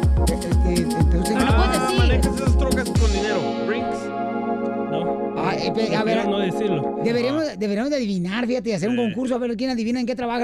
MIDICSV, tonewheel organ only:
0, 0, Header, 1, 2, 480
1, 0, Start_track
1, 0, Key_signature, -5, "minor"
1, 0, Tempo, 487805
1, 988, Time_signature, 4, 2, 24, 8
1, 8629, End_track
2, 0, Start_track
2, 0, Title_t, "Tonewheel organ"
2, 0, Program_c, 0, 16
2, 170, Note_on_c, 0, 53, 93
2, 170, Note_on_c, 0, 61, 86
2, 170, Note_on_c, 0, 65, 83
2, 170, Note_on_c, 0, 70, 102
2, 171, Note_on_c, 0, 56, 87
2, 247, Note_off_c, 0, 65, 0
2, 248, Note_off_c, 0, 53, 0
2, 248, Note_off_c, 0, 56, 0
2, 248, Note_off_c, 0, 61, 0
2, 248, Note_off_c, 0, 70, 0
2, 647, Note_on_c, 0, 56, 69
2, 647, Note_on_c, 0, 61, 71
2, 648, Note_on_c, 0, 53, 74
2, 648, Note_on_c, 0, 65, 69
2, 648, Note_on_c, 0, 68, 81
2, 726, Note_off_c, 0, 56, 0
2, 726, Note_off_c, 0, 61, 0
2, 727, Note_off_c, 0, 53, 0
2, 727, Note_off_c, 0, 65, 0
2, 727, Note_off_c, 0, 68, 0
2, 988, Note_on_c, 0, 68, 83
2, 989, Note_on_c, 0, 61, 71
2, 990, Note_on_c, 0, 53, 76
2, 990, Note_on_c, 0, 56, 66
2, 991, Note_on_c, 0, 65, 68
2, 1334, Note_off_c, 0, 61, 0
2, 1334, Note_off_c, 0, 68, 0
2, 1335, Note_off_c, 0, 53, 0
2, 1335, Note_off_c, 0, 56, 0
2, 1335, Note_off_c, 0, 65, 0
2, 1369, Note_on_c, 0, 53, 74
2, 1369, Note_on_c, 0, 56, 70
2, 1369, Note_on_c, 0, 65, 72
2, 1371, Note_on_c, 0, 61, 72
2, 1371, Note_on_c, 0, 68, 83
2, 1685, Note_off_c, 0, 53, 0
2, 1685, Note_off_c, 0, 56, 0
2, 1685, Note_off_c, 0, 61, 0
2, 1685, Note_off_c, 0, 65, 0
2, 1686, Note_off_c, 0, 68, 0
2, 1710, Note_on_c, 0, 61, 70
2, 1711, Note_on_c, 0, 56, 71
2, 1711, Note_on_c, 0, 65, 66
2, 1712, Note_on_c, 0, 53, 76
2, 1712, Note_on_c, 0, 68, 84
2, 1818, Note_off_c, 0, 61, 0
2, 1819, Note_off_c, 0, 53, 0
2, 1819, Note_off_c, 0, 56, 0
2, 1819, Note_off_c, 0, 65, 0
2, 1819, Note_off_c, 0, 68, 0
2, 2089, Note_on_c, 0, 56, 81
2, 2089, Note_on_c, 0, 65, 84
2, 2090, Note_on_c, 0, 61, 83
2, 2090, Note_on_c, 0, 70, 100
2, 2091, Note_on_c, 0, 53, 91
2, 2167, Note_off_c, 0, 56, 0
2, 2167, Note_off_c, 0, 61, 0
2, 2167, Note_off_c, 0, 65, 0
2, 2167, Note_off_c, 0, 70, 0
2, 2168, Note_off_c, 0, 53, 0
2, 2188, Note_on_c, 0, 53, 84
2, 2188, Note_on_c, 0, 61, 78
2, 2190, Note_on_c, 0, 56, 76
2, 2190, Note_on_c, 0, 68, 97
2, 2191, Note_on_c, 0, 65, 79
2, 2297, Note_off_c, 0, 53, 0
2, 2297, Note_off_c, 0, 61, 0
2, 2298, Note_off_c, 0, 56, 0
2, 2298, Note_off_c, 0, 68, 0
2, 2299, Note_off_c, 0, 65, 0
2, 2327, Note_on_c, 0, 53, 91
2, 2327, Note_on_c, 0, 61, 82
2, 2328, Note_on_c, 0, 56, 82
2, 2328, Note_on_c, 0, 68, 99
2, 2329, Note_on_c, 0, 65, 85
2, 2404, Note_off_c, 0, 53, 0
2, 2404, Note_off_c, 0, 56, 0
2, 2404, Note_off_c, 0, 61, 0
2, 2404, Note_off_c, 0, 68, 0
2, 2405, Note_off_c, 0, 65, 0
2, 2427, Note_on_c, 0, 68, 103
2, 2428, Note_on_c, 0, 53, 95
2, 2428, Note_on_c, 0, 61, 89
2, 2429, Note_on_c, 0, 56, 83
2, 2429, Note_on_c, 0, 65, 85
2, 2773, Note_off_c, 0, 68, 0
2, 2774, Note_off_c, 0, 53, 0
2, 2774, Note_off_c, 0, 56, 0
2, 2774, Note_off_c, 0, 61, 0
2, 2774, Note_off_c, 0, 65, 0
2, 2805, Note_on_c, 0, 61, 73
2, 2806, Note_on_c, 0, 65, 73
2, 2808, Note_on_c, 0, 53, 82
2, 2808, Note_on_c, 0, 56, 78
2, 2808, Note_on_c, 0, 70, 95
2, 2883, Note_off_c, 0, 61, 0
2, 2883, Note_off_c, 0, 65, 0
2, 2884, Note_off_c, 0, 53, 0
2, 2884, Note_off_c, 0, 56, 0
2, 2884, Note_off_c, 0, 70, 0
2, 2907, Note_on_c, 0, 56, 77
2, 2907, Note_on_c, 0, 58, 71
2, 2907, Note_on_c, 0, 68, 90
2, 2908, Note_on_c, 0, 61, 70
2, 2908, Note_on_c, 0, 65, 72
2, 6976, Note_off_c, 0, 58, 0
2, 6976, Note_off_c, 0, 68, 0
2, 6977, Note_off_c, 0, 56, 0
2, 6978, Note_off_c, 0, 61, 0
2, 6978, Note_off_c, 0, 65, 0
2, 8629, End_track
0, 0, End_of_file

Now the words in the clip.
Este, entonces... ah, manejas esas trocas con dinero. Brinks. No. Ah, eh, pe- a ver, no decirlo. Deberíamos, deberíamos de adivinar, fíjate, hacer un concurso a ver quién adivina en qué trabaja